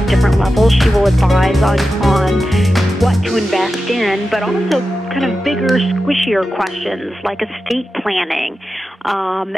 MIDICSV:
0, 0, Header, 1, 8, 480
1, 0, Start_track
1, 0, Key_signature, 6, "major"
1, 0, Tempo, 487805
1, 1277, Time_signature, 4, 2, 24, 8
1, 9004, End_track
2, 0, Start_track
2, 0, Title_t, "Synth keys"
2, 0, Program_c, 0, 88
2, 74, Note_on_c, 0, 59, 90
2, 76, Note_on_c, 0, 63, 84
2, 78, Note_on_c, 0, 66, 81
2, 80, Note_on_c, 0, 70, 99
2, 629, Note_off_c, 0, 59, 0
2, 629, Note_off_c, 0, 63, 0
2, 630, Note_off_c, 0, 66, 0
2, 631, Note_off_c, 0, 70, 0
2, 1274, Note_on_c, 0, 61, 89
2, 1275, Note_on_c, 0, 64, 78
2, 1277, Note_on_c, 0, 68, 80
2, 1279, Note_on_c, 0, 73, 96
2, 1348, Note_off_c, 0, 61, 0
2, 1349, Note_off_c, 0, 64, 0
2, 1350, Note_off_c, 0, 68, 0
2, 1351, Note_off_c, 0, 73, 0
2, 1401, Note_on_c, 0, 61, 91
2, 1402, Note_on_c, 0, 64, 85
2, 1403, Note_on_c, 0, 68, 82
2, 1405, Note_on_c, 0, 73, 93
2, 1740, Note_off_c, 0, 61, 0
2, 1740, Note_off_c, 0, 64, 0
2, 1741, Note_off_c, 0, 68, 0
2, 1742, Note_off_c, 0, 73, 0
2, 1994, Note_on_c, 0, 61, 88
2, 1996, Note_on_c, 0, 64, 80
2, 1997, Note_on_c, 0, 68, 81
2, 1998, Note_on_c, 0, 73, 101
2, 2227, Note_off_c, 0, 73, 0
2, 2234, Note_on_c, 0, 63, 91
2, 2235, Note_off_c, 0, 61, 0
2, 2235, Note_on_c, 0, 66, 83
2, 2236, Note_off_c, 0, 64, 0
2, 2236, Note_on_c, 0, 70, 81
2, 2237, Note_off_c, 0, 68, 0
2, 2239, Note_on_c, 0, 73, 100
2, 3007, Note_off_c, 0, 63, 0
2, 3007, Note_off_c, 0, 66, 0
2, 3008, Note_off_c, 0, 70, 0
2, 3009, Note_off_c, 0, 73, 0
2, 3195, Note_on_c, 0, 65, 83
2, 3197, Note_on_c, 0, 66, 78
2, 3201, Note_on_c, 0, 70, 91
2, 3339, Note_off_c, 0, 65, 0
2, 3340, Note_off_c, 0, 66, 0
2, 3342, Note_off_c, 0, 70, 0
2, 3436, Note_on_c, 0, 65, 80
2, 3438, Note_on_c, 0, 66, 72
2, 3440, Note_on_c, 0, 70, 91
2, 3990, Note_off_c, 0, 65, 0
2, 3990, Note_off_c, 0, 66, 0
2, 3991, Note_off_c, 0, 70, 0
2, 4395, Note_on_c, 0, 65, 74
2, 4397, Note_on_c, 0, 66, 67
2, 4400, Note_on_c, 0, 68, 85
2, 4812, Note_off_c, 0, 65, 0
2, 4813, Note_off_c, 0, 66, 0
2, 4814, Note_off_c, 0, 68, 0
2, 5117, Note_on_c, 0, 65, 80
2, 5119, Note_on_c, 0, 66, 76
2, 5121, Note_on_c, 0, 73, 88
2, 5260, Note_off_c, 0, 65, 0
2, 5261, Note_off_c, 0, 66, 0
2, 5263, Note_off_c, 0, 73, 0
2, 5356, Note_on_c, 0, 65, 74
2, 5358, Note_on_c, 0, 66, 74
2, 5362, Note_on_c, 0, 68, 84
2, 5909, Note_off_c, 0, 65, 0
2, 5910, Note_off_c, 0, 66, 0
2, 5912, Note_off_c, 0, 68, 0
2, 6318, Note_on_c, 0, 65, 70
2, 6320, Note_on_c, 0, 66, 65
2, 6323, Note_on_c, 0, 70, 77
2, 6733, Note_off_c, 0, 65, 0
2, 6734, Note_off_c, 0, 66, 0
2, 6736, Note_off_c, 0, 70, 0
2, 9004, End_track
3, 0, Start_track
3, 0, Title_t, "Ambient pad"
3, 0, Program_c, 1, 92
3, 0, Note_on_c, 1, 59, 75
3, 0, Note_on_c, 1, 63, 91
3, 0, Note_on_c, 1, 70, 86
3, 1255, Note_off_c, 1, 59, 0
3, 1256, Note_off_c, 1, 63, 0
3, 1256, Note_off_c, 1, 70, 0
3, 3202, Note_on_c, 1, 42, 76
3, 3202, Note_on_c, 1, 54, 69
3, 3202, Note_on_c, 1, 70, 88
3, 3202, Note_on_c, 1, 77, 72
3, 7001, Note_off_c, 1, 42, 0
3, 7001, Note_off_c, 1, 54, 0
3, 7001, Note_off_c, 1, 70, 0
3, 7001, Note_off_c, 1, 77, 0
3, 9004, End_track
4, 0, Start_track
4, 0, Title_t, "Clean electric guitar"
4, 0, Program_c, 2, 27
4, 80, Note_on_c, 2, 58, 85
4, 168, Note_off_c, 2, 58, 0
4, 447, Note_on_c, 2, 59, 77
4, 526, Note_off_c, 2, 59, 0
4, 558, Note_on_c, 2, 56, 84
4, 647, Note_off_c, 2, 56, 0
4, 800, Note_on_c, 2, 58, 93
4, 888, Note_off_c, 2, 58, 0
4, 1162, Note_on_c, 2, 59, 78
4, 1242, Note_off_c, 2, 59, 0
4, 1277, Note_on_c, 2, 61, 84
4, 1366, Note_off_c, 2, 61, 0
4, 1516, Note_on_c, 2, 58, 90
4, 1605, Note_off_c, 2, 58, 0
4, 1884, Note_on_c, 2, 56, 75
4, 1963, Note_off_c, 2, 56, 0
4, 1998, Note_on_c, 2, 56, 95
4, 2087, Note_off_c, 2, 56, 0
4, 2365, Note_on_c, 2, 58, 74
4, 2444, Note_off_c, 2, 58, 0
4, 2477, Note_on_c, 2, 56, 86
4, 2566, Note_off_c, 2, 56, 0
4, 2717, Note_on_c, 2, 58, 85
4, 2807, Note_off_c, 2, 58, 0
4, 3082, Note_on_c, 2, 58, 73
4, 3162, Note_off_c, 2, 58, 0
4, 9004, End_track
5, 0, Start_track
5, 0, Title_t, "Fingered electric bass"
5, 0, Program_c, 3, 33
5, 78, Note_on_c, 3, 35, 105
5, 427, Note_off_c, 3, 35, 0
5, 558, Note_on_c, 3, 35, 103
5, 907, Note_off_c, 3, 35, 0
5, 1037, Note_on_c, 3, 35, 100
5, 1387, Note_off_c, 3, 35, 0
5, 1518, Note_on_c, 3, 37, 95
5, 1867, Note_off_c, 3, 37, 0
5, 1998, Note_on_c, 3, 37, 103
5, 2347, Note_off_c, 3, 37, 0
5, 2480, Note_on_c, 3, 42, 97
5, 2829, Note_off_c, 3, 42, 0
5, 2959, Note_on_c, 3, 42, 101
5, 3133, Note_off_c, 3, 42, 0
5, 9004, End_track
6, 0, Start_track
6, 0, Title_t, "Downlifter"
6, 0, Program_c, 4, 103
6, 3198, Note_on_c, 4, 60, 81
6, 7038, Note_off_c, 4, 60, 0
6, 9004, End_track
7, 0, Start_track
7, 0, Title_t, "Muted clean electric guitar strokes"
7, 321, Note_on_c, 9, 29, 48
7, 419, Note_off_c, 9, 29, 0
7, 1037, Note_on_c, 9, 29, 50
7, 1135, Note_off_c, 9, 29, 0
7, 1402, Note_on_c, 9, 29, 47
7, 1500, Note_off_c, 9, 29, 0
7, 1758, Note_on_c, 9, 29, 49
7, 1856, Note_off_c, 9, 29, 0
7, 2239, Note_on_c, 9, 29, 49
7, 2337, Note_off_c, 9, 29, 0
7, 2846, Note_on_c, 9, 29, 47
7, 2945, Note_off_c, 9, 29, 0
7, 9004, End_track
8, 0, Start_track
8, 0, Title_t, "Drums"
8, 75, Note_on_c, 9, 54, 57
8, 79, Note_on_c, 9, 46, 68
8, 79, Note_on_c, 9, 82, 51
8, 173, Note_off_c, 9, 54, 0
8, 177, Note_off_c, 9, 46, 0
8, 177, Note_off_c, 9, 82, 0
8, 205, Note_on_c, 9, 42, 81
8, 205, Note_on_c, 9, 82, 83
8, 303, Note_off_c, 9, 42, 0
8, 303, Note_off_c, 9, 82, 0
8, 317, Note_on_c, 9, 82, 79
8, 322, Note_on_c, 9, 36, 111
8, 415, Note_off_c, 9, 82, 0
8, 420, Note_off_c, 9, 36, 0
8, 444, Note_on_c, 9, 42, 60
8, 444, Note_on_c, 9, 82, 58
8, 446, Note_on_c, 9, 54, 49
8, 542, Note_off_c, 9, 42, 0
8, 542, Note_off_c, 9, 82, 0
8, 544, Note_off_c, 9, 54, 0
8, 556, Note_on_c, 9, 46, 73
8, 556, Note_on_c, 9, 82, 51
8, 559, Note_on_c, 9, 54, 54
8, 655, Note_off_c, 9, 46, 0
8, 655, Note_off_c, 9, 82, 0
8, 657, Note_off_c, 9, 54, 0
8, 686, Note_on_c, 9, 54, 36
8, 687, Note_on_c, 9, 42, 89
8, 687, Note_on_c, 9, 82, 89
8, 785, Note_off_c, 9, 42, 0
8, 785, Note_off_c, 9, 54, 0
8, 785, Note_off_c, 9, 82, 0
8, 795, Note_on_c, 9, 82, 86
8, 798, Note_on_c, 9, 36, 109
8, 800, Note_on_c, 9, 39, 127
8, 801, Note_on_c, 9, 54, 91
8, 809, Note_on_c, 9, 38, 110
8, 893, Note_off_c, 9, 82, 0
8, 897, Note_off_c, 9, 36, 0
8, 898, Note_off_c, 9, 39, 0
8, 899, Note_off_c, 9, 54, 0
8, 908, Note_off_c, 9, 38, 0
8, 928, Note_on_c, 9, 42, 58
8, 928, Note_on_c, 9, 82, 57
8, 1026, Note_off_c, 9, 42, 0
8, 1026, Note_off_c, 9, 82, 0
8, 1037, Note_on_c, 9, 54, 60
8, 1040, Note_on_c, 9, 46, 71
8, 1040, Note_on_c, 9, 82, 53
8, 1135, Note_off_c, 9, 54, 0
8, 1138, Note_off_c, 9, 46, 0
8, 1138, Note_off_c, 9, 82, 0
8, 1167, Note_on_c, 9, 42, 78
8, 1167, Note_on_c, 9, 82, 79
8, 1265, Note_off_c, 9, 42, 0
8, 1265, Note_off_c, 9, 82, 0
8, 1278, Note_on_c, 9, 54, 51
8, 1278, Note_on_c, 9, 82, 69
8, 1377, Note_off_c, 9, 54, 0
8, 1377, Note_off_c, 9, 82, 0
8, 1407, Note_on_c, 9, 42, 51
8, 1407, Note_on_c, 9, 82, 52
8, 1506, Note_off_c, 9, 42, 0
8, 1506, Note_off_c, 9, 82, 0
8, 1519, Note_on_c, 9, 54, 49
8, 1520, Note_on_c, 9, 46, 75
8, 1520, Note_on_c, 9, 82, 56
8, 1617, Note_off_c, 9, 54, 0
8, 1618, Note_off_c, 9, 46, 0
8, 1618, Note_off_c, 9, 82, 0
8, 1647, Note_on_c, 9, 42, 84
8, 1647, Note_on_c, 9, 82, 80
8, 1648, Note_on_c, 9, 54, 29
8, 1745, Note_off_c, 9, 42, 0
8, 1745, Note_off_c, 9, 82, 0
8, 1747, Note_off_c, 9, 54, 0
8, 1759, Note_on_c, 9, 39, 104
8, 1759, Note_on_c, 9, 82, 82
8, 1760, Note_on_c, 9, 54, 93
8, 1768, Note_on_c, 9, 38, 88
8, 1857, Note_off_c, 9, 39, 0
8, 1857, Note_off_c, 9, 82, 0
8, 1858, Note_off_c, 9, 54, 0
8, 1866, Note_off_c, 9, 38, 0
8, 1884, Note_on_c, 9, 42, 61
8, 1884, Note_on_c, 9, 82, 58
8, 1982, Note_off_c, 9, 42, 0
8, 1982, Note_off_c, 9, 82, 0
8, 1998, Note_on_c, 9, 46, 67
8, 1998, Note_on_c, 9, 54, 57
8, 1998, Note_on_c, 9, 82, 49
8, 2096, Note_off_c, 9, 54, 0
8, 2097, Note_off_c, 9, 46, 0
8, 2097, Note_off_c, 9, 82, 0
8, 2126, Note_on_c, 9, 42, 80
8, 2126, Note_on_c, 9, 82, 81
8, 2128, Note_on_c, 9, 54, 33
8, 2225, Note_off_c, 9, 42, 0
8, 2225, Note_off_c, 9, 82, 0
8, 2227, Note_off_c, 9, 54, 0
8, 2237, Note_on_c, 9, 82, 80
8, 2335, Note_off_c, 9, 82, 0
8, 2364, Note_on_c, 9, 42, 59
8, 2364, Note_on_c, 9, 82, 61
8, 2367, Note_on_c, 9, 54, 49
8, 2463, Note_off_c, 9, 42, 0
8, 2463, Note_off_c, 9, 82, 0
8, 2466, Note_off_c, 9, 54, 0
8, 2477, Note_on_c, 9, 46, 71
8, 2477, Note_on_c, 9, 82, 51
8, 2479, Note_on_c, 9, 54, 53
8, 2576, Note_off_c, 9, 46, 0
8, 2576, Note_off_c, 9, 82, 0
8, 2577, Note_off_c, 9, 54, 0
8, 2607, Note_on_c, 9, 42, 90
8, 2607, Note_on_c, 9, 82, 88
8, 2608, Note_on_c, 9, 54, 34
8, 2705, Note_off_c, 9, 42, 0
8, 2705, Note_off_c, 9, 82, 0
8, 2706, Note_off_c, 9, 54, 0
8, 2714, Note_on_c, 9, 82, 84
8, 2719, Note_on_c, 9, 39, 126
8, 2722, Note_on_c, 9, 54, 91
8, 2728, Note_on_c, 9, 38, 110
8, 2812, Note_off_c, 9, 82, 0
8, 2817, Note_off_c, 9, 39, 0
8, 2820, Note_off_c, 9, 54, 0
8, 2827, Note_off_c, 9, 38, 0
8, 2848, Note_on_c, 9, 42, 60
8, 2848, Note_on_c, 9, 82, 55
8, 2946, Note_off_c, 9, 42, 0
8, 2946, Note_off_c, 9, 82, 0
8, 2957, Note_on_c, 9, 46, 74
8, 2957, Note_on_c, 9, 82, 54
8, 2958, Note_on_c, 9, 54, 61
8, 3055, Note_off_c, 9, 46, 0
8, 3055, Note_off_c, 9, 82, 0
8, 3057, Note_off_c, 9, 54, 0
8, 3087, Note_on_c, 9, 42, 77
8, 3087, Note_on_c, 9, 54, 32
8, 3087, Note_on_c, 9, 82, 75
8, 3185, Note_off_c, 9, 42, 0
8, 3185, Note_off_c, 9, 54, 0
8, 3185, Note_off_c, 9, 82, 0
8, 3678, Note_on_c, 9, 26, 95
8, 3777, Note_off_c, 9, 26, 0
8, 4641, Note_on_c, 9, 26, 117
8, 4739, Note_off_c, 9, 26, 0
8, 5599, Note_on_c, 9, 26, 95
8, 5698, Note_off_c, 9, 26, 0
8, 6562, Note_on_c, 9, 26, 108
8, 6660, Note_off_c, 9, 26, 0
8, 9004, End_track
0, 0, End_of_file